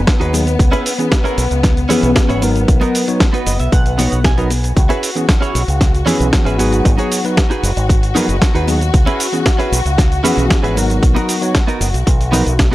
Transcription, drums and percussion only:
0.07 kick, snare, closed hi-hat, shaker
0.21 closed hi-hat, shaker
0.33 open hi-hat, high conga, shaker
0.47 closed hi-hat, shaker
0.59 kick, closed hi-hat, shaker
0.73 closed hi-hat, muted conga, shaker
0.86 open hi-hat, shaker
0.99 closed hi-hat, shaker
1.12 kick, snare, closed hi-hat, shaker
1.25 closed hi-hat, shaker
1.38 open hi-hat, shaker
1.51 closed hi-hat, shaker
1.63 kick, snare, closed hi-hat, shaker
1.77 closed hi-hat, shaker
1.90 open hi-hat, high conga, low conga, shaker
2.03 closed hi-hat, shaker
2.16 kick, snare, closed hi-hat, shaker
2.30 closed hi-hat, shaker
2.42 open hi-hat, high conga, shaker
2.56 closed hi-hat, shaker
2.68 kick, closed hi-hat, shaker
2.81 closed hi-hat, muted conga, shaker
2.95 open hi-hat, shaker
3.08 closed hi-hat, shaker
3.20 kick, snare, closed hi-hat, shaker
3.34 closed hi-hat, muted conga, shaker
3.46 open hi-hat, shaker
3.60 closed hi-hat, shaker
3.72 kick, closed hi-hat, shaker
3.86 closed hi-hat, shaker
3.98 open hi-hat, high conga, low conga, shaker
4.12 closed hi-hat, shaker
4.24 kick, snare, closed hi-hat, shaker
4.38 closed hi-hat, shaker
4.50 open hi-hat, high conga, shaker
4.64 closed hi-hat, shaker
4.77 kick, closed hi-hat, shaker
4.90 closed hi-hat, muted conga, shaker
5.03 open hi-hat, shaker
5.17 closed hi-hat, shaker
5.29 kick, snare, closed hi-hat, shaker
5.42 closed hi-hat, shaker
5.55 open hi-hat, shaker
5.68 closed hi-hat, shaker
5.81 kick, snare, closed hi-hat, shaker
5.95 closed hi-hat, shaker
6.06 open hi-hat, high conga, low conga, shaker
6.21 closed hi-hat, shaker
6.33 kick, snare, closed hi-hat, shaker
6.46 closed hi-hat, shaker
6.59 open hi-hat, high conga, shaker
6.73 closed hi-hat, shaker
6.85 kick, closed hi-hat, shaker
6.98 closed hi-hat, muted conga, shaker
7.12 open hi-hat, shaker
7.25 closed hi-hat, shaker
7.37 kick, snare, closed hi-hat, shaker
7.51 closed hi-hat, muted conga, shaker
7.63 open hi-hat, shaker
7.77 closed hi-hat, shaker
7.89 kick, closed hi-hat, shaker
8.03 closed hi-hat, shaker
8.15 open hi-hat, high conga, low conga, shaker
8.29 closed hi-hat, shaker
8.42 kick, snare, closed hi-hat, shaker
8.55 closed hi-hat, shaker
8.67 open hi-hat, high conga, shaker
8.81 closed hi-hat, shaker
8.94 kick, closed hi-hat, shaker
9.07 closed hi-hat, muted conga, shaker
9.20 open hi-hat, shaker
9.33 closed hi-hat, shaker
9.46 kick, snare, closed hi-hat, shaker
9.60 closed hi-hat, shaker
9.73 open hi-hat, shaker
9.86 closed hi-hat, shaker
9.98 kick, snare, closed hi-hat, shaker
10.12 closed hi-hat, shaker
10.24 open hi-hat, high conga, low conga, shaker
10.38 closed hi-hat, shaker
10.50 kick, snare, closed hi-hat, shaker
10.64 closed hi-hat, shaker
10.76 open hi-hat, high conga, shaker
10.90 closed hi-hat, shaker
11.03 kick, closed hi-hat, shaker
11.16 closed hi-hat, muted conga, shaker
11.29 open hi-hat, shaker
11.42 closed hi-hat, shaker
11.55 kick, snare, closed hi-hat, shaker
11.68 closed hi-hat, muted conga, shaker
11.81 open hi-hat, shaker
11.94 closed hi-hat, shaker
12.07 kick, closed hi-hat, shaker
12.21 closed hi-hat, shaker
12.33 open hi-hat, high conga, low conga, shaker
12.47 closed hi-hat, shaker
12.59 kick, snare, closed hi-hat, shaker

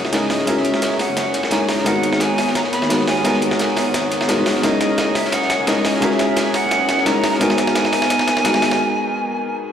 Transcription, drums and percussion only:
0.05 snare
0.13 snare, closed hi-hat, ride
0.22 snare
0.30 snare, open hi-hat, ride
0.39 snare
0.47 snare, closed hi-hat, ride
0.57 snare
0.65 closed hi-hat, ride
0.74 snare
0.82 snare, closed hi-hat, ride
0.91 snare
0.99 snare, open hi-hat, ride
1.17 snare, closed hi-hat, ride
1.34 snare, closed hi-hat, ride
1.43 snare
1.51 snare, closed hi-hat, ride
1.68 snare, open hi-hat, ride
1.78 snare
1.86 snare, closed hi-hat, ride
2.03 closed hi-hat, ride
2.13 snare, ride
2.20 snare, closed hi-hat, ride
2.38 snare, open hi-hat, ride
2.47 snare
2.55 snare, closed hi-hat, ride
2.64 snare
2.73 snare, closed hi-hat, ride
2.82 snare
2.90 snare, closed hi-hat, ride
2.99 snare
3.07 snare, open hi-hat, ride
3.16 snare
3.24 snare, closed hi-hat, ride
3.34 snare
3.41 closed hi-hat, ride
3.51 snare
3.59 snare, closed hi-hat, ride
3.68 snare
3.76 snare, open hi-hat, ride
3.94 snare, closed hi-hat, ride
4.11 snare, closed hi-hat, ride
4.21 snare
4.28 snare, closed hi-hat, ride
4.46 snare, open hi-hat, ride
4.55 snare
4.63 snare, closed hi-hat, ride
4.80 snare, closed hi-hat, ride
4.90 ride
4.98 snare, closed hi-hat, ride
5.15 snare, open hi-hat, ride
5.25 snare
5.32 snare, closed hi-hat, ride
5.42 snare
5.49 snare, closed hi-hat, ride
5.67 snare, closed hi-hat, ride
5.76 snare
5.85 snare, open hi-hat, ride
5.94 snare
6.02 snare, closed hi-hat, ride
6.11 snare
6.19 snare, closed hi-hat, ride
6.36 snare, closed hi-hat, ride
6.46 snare
6.54 snare, open hi-hat, ride
6.71 snare, closed hi-hat, ride
6.88 snare, closed hi-hat, ride
6.98 snare
7.06 snare, closed hi-hat, ride
7.24 snare, open hi-hat, ride
7.33 snare
7.41 snare, closed hi-hat, ride
7.50 snare
7.57 snare, closed hi-hat, ride
7.67 snare, ride
7.75 snare, closed hi-hat, ride
7.85 snare
7.92 snare, open hi-hat, ride
8.02 snare
8.10 snare, closed hi-hat, ride
8.19 snare
8.28 snare, closed hi-hat, ride
8.37 snare
8.45 snare, closed hi-hat, ride
8.54 snare
8.62 snare, open hi-hat, ride
8.71 snare

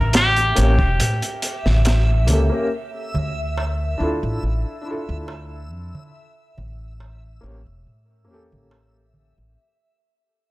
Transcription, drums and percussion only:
0.13 snare, closed hi-hat, darbuka tek
0.36 closed hi-hat
0.56 closed hi-hat
0.79 kick
1.00 closed hi-hat
1.22 closed hi-hat
1.42 closed hi-hat
1.66 snare, darbuka dum
1.85 snare, closed hi-hat, darbuka tek
2.28 closed hi-hat, darbuka dum
3.14 darbuka dum
3.58 darbuka tek
5.28 darbuka tek
5.95 darbuka dum
6.58 darbuka dum
7.00 darbuka tek
8.52 darbuka dum
8.71 darbuka tek
9.14 darbuka dum

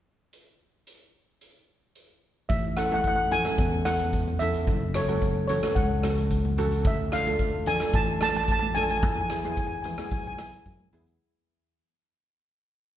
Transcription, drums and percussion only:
0.33 closed hi-hat
0.87 closed hi-hat
1.41 closed hi-hat
1.95 closed hi-hat
2.50 kick, closed hi-hat
2.77 cross-stick, closed hi-hat
2.91 closed hi-hat, high conga
3.04 kick, closed hi-hat
3.31 closed hi-hat, low conga
3.45 cross-stick, closed hi-hat, high conga
3.58 kick, closed hi-hat
3.85 cross-stick, closed hi-hat, high conga
3.99 closed hi-hat
4.13 kick, closed hi-hat
4.28 high conga
4.40 closed hi-hat, low conga
4.54 closed hi-hat
4.67 kick, closed hi-hat
4.94 cross-stick, closed hi-hat
5.09 closed hi-hat, high conga
5.21 kick, closed hi-hat
5.49 closed hi-hat, low conga
5.63 cross-stick, closed hi-hat, high conga
5.76 kick, closed hi-hat
6.03 cross-stick, closed hi-hat, high conga
6.18 closed hi-hat
6.31 kick, closed hi-hat
6.45 high conga
6.58 closed hi-hat, low conga
6.72 closed hi-hat
6.84 kick, closed hi-hat
7.12 cross-stick, closed hi-hat
7.26 closed hi-hat, high conga
7.39 kick, closed hi-hat
7.66 closed hi-hat, low conga
7.80 cross-stick, closed hi-hat, high conga
7.93 kick, closed hi-hat
8.21 cross-stick, closed hi-hat, high conga
8.35 closed hi-hat
8.48 kick, closed hi-hat
8.63 high conga
8.75 closed hi-hat, low conga
8.89 closed hi-hat
9.03 kick, closed hi-hat
9.17 low conga
9.30 cross-stick, closed hi-hat
9.44 closed hi-hat, high conga
9.57 kick, closed hi-hat
9.84 closed hi-hat, high conga, low conga
9.98 cross-stick, closed hi-hat, high conga
10.11 kick, closed hi-hat
10.38 cross-stick, closed hi-hat, high conga
10.52 closed hi-hat
10.65 kick, closed hi-hat
10.80 high conga
10.93 closed hi-hat
11.07 closed hi-hat

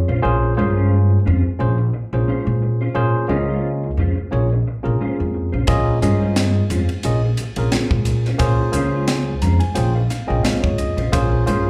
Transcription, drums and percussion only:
5.67 kick, hi-hat pedal, ride
6.02 hi-hat pedal, ride
6.36 snare, hi-hat pedal, ride
6.70 hi-hat pedal, ride
6.89 ride
7.03 hi-hat pedal, ride
7.37 hi-hat pedal, ride
7.56 ride
7.72 snare, hi-hat pedal, ride
7.91 kick
8.05 hi-hat pedal, ride
8.25 snare
8.39 kick, hi-hat pedal, ride
8.73 hi-hat pedal, ride
9.08 snare, hi-hat pedal, ride
9.42 hi-hat pedal, ride
9.60 ride
9.75 hi-hat pedal, ride
10.10 snare, hi-hat pedal, ride
10.45 snare, hi-hat pedal, ride
10.64 kick
10.78 hi-hat pedal, ride
10.98 ride
11.13 kick, hi-hat pedal, ride
11.47 hi-hat pedal, ride

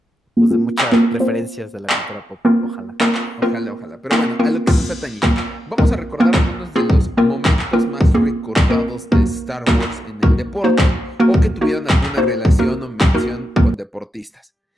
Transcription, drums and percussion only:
0.79 clap
0.93 clap
1.90 clap
3.01 clap
3.15 clap
4.12 clap
4.67 kick, crash
5.23 kick, clap
5.37 clap
5.78 kick
6.34 kick, clap
6.90 kick
7.45 kick, clap
7.59 clap
8.01 kick
8.56 kick, clap
9.12 kick
9.67 kick, clap
9.81 clap
10.23 kick
10.78 kick, clap
11.34 kick
11.90 kick, clap
12.04 clap
12.45 kick
13.01 kick, clap
13.56 kick

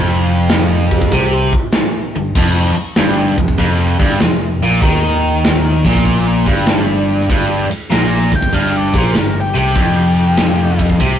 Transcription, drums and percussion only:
0.10 snare
0.49 snare, open hi-hat
0.91 kick
1.02 kick
1.11 kick, open hi-hat
1.53 kick
1.72 snare, open hi-hat
2.35 kick, crash
2.56 snare
2.96 snare, open hi-hat
3.38 kick
3.48 kick
3.57 kick, open hi-hat
4.00 kick
4.20 snare, open hi-hat
4.82 kick, open hi-hat
5.03 snare
5.44 snare, open hi-hat
5.85 kick
5.95 kick
6.04 kick, open hi-hat
6.46 kick
6.66 snare, open hi-hat
7.20 snare
7.30 kick, ride
7.71 ride
7.92 snare, ride
8.32 kick, ride
8.42 kick
8.53 kick, ride
8.94 kick, ride
9.14 snare, ride
9.55 ride
9.75 kick, ride
10.16 ride
10.37 snare, ride
10.79 kick, ride
10.89 kick
11.00 kick, ride

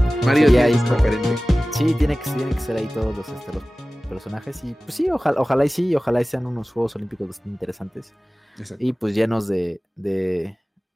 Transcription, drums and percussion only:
0.10 closed hi-hat
0.22 closed hi-hat
0.35 closed hi-hat
0.48 kick, snare, closed hi-hat
0.60 closed hi-hat
0.73 closed hi-hat
0.86 closed hi-hat
0.99 kick, closed hi-hat
1.11 closed hi-hat
1.24 snare, closed hi-hat
1.37 closed hi-hat
1.49 kick, snare, closed hi-hat
1.62 closed hi-hat
1.75 closed hi-hat
1.88 closed hi-hat
2.00 kick, closed hi-hat
2.13 closed hi-hat
2.26 closed hi-hat
2.39 closed hi-hat
2.51 kick, snare, closed hi-hat
2.64 closed hi-hat
2.77 closed hi-hat
2.90 closed hi-hat
3.02 kick, closed hi-hat
3.15 closed hi-hat
3.28 closed hi-hat
3.41 closed hi-hat
3.53 kick, snare, closed hi-hat
3.66 closed hi-hat
3.78 closed hi-hat
3.92 closed hi-hat
4.04 kick, closed hi-hat
4.17 closed hi-hat
4.29 closed hi-hat
4.43 closed hi-hat
4.55 kick, snare, closed hi-hat
4.67 closed hi-hat
4.81 closed hi-hat
4.94 closed hi-hat
5.05 kick, closed hi-hat
5.18 closed hi-hat
5.32 snare, closed hi-hat
5.44 closed hi-hat
5.56 kick, snare, closed hi-hat
5.70 closed hi-hat
5.82 closed hi-hat
5.95 closed hi-hat
6.07 kick, closed hi-hat
6.19 closed hi-hat
6.33 closed hi-hat
6.46 closed hi-hat
6.58 kick, snare, closed hi-hat
6.71 closed hi-hat
6.83 kick, closed hi-hat
6.97 closed hi-hat
7.09 kick, closed hi-hat
7.22 closed hi-hat
7.34 closed hi-hat
7.48 closed hi-hat
7.59 kick, snare, closed hi-hat
7.73 closed hi-hat
7.86 closed hi-hat
7.98 closed hi-hat

